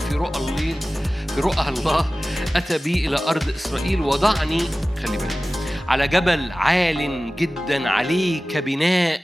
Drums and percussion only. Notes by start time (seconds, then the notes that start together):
0.00 shaker
0.10 kick, shaker
0.34 open hi-hat, shaker
0.47 shaker
0.58 kick, snare, clap, shaker
0.71 closed hi-hat
0.81 open hi-hat, shaker
0.95 shaker
1.05 kick, shaker
1.29 snare, open hi-hat, shaker
1.42 shaker
1.52 kick, snare, clap, shaker
1.76 open hi-hat, shaker
1.89 shaker
1.99 kick, shaker
2.23 open hi-hat, shaker
2.36 closed hi-hat, shaker
2.47 kick, snare, clap, shaker
2.60 closed hi-hat
2.70 open hi-hat, shaker
2.84 shaker
2.94 kick, shaker
3.18 open hi-hat, shaker
3.31 shaker
3.41 kick, snare, clap, shaker
3.54 snare
3.65 open hi-hat, shaker
3.78 shaker
3.88 kick, shaker
4.12 open hi-hat, shaker
4.26 shaker
4.36 kick, snare, clap, shaker
4.49 closed hi-hat
4.59 snare, clap, open hi-hat, shaker
4.72 snare, shaker
4.83 kick, shaker
4.96 closed hi-hat
5.06 open hi-hat, shaker
5.20 snare, shaker
5.30 clap, closed hi-hat, shaker
5.43 open hi-hat
5.54 open hi-hat, shaker
5.67 shaker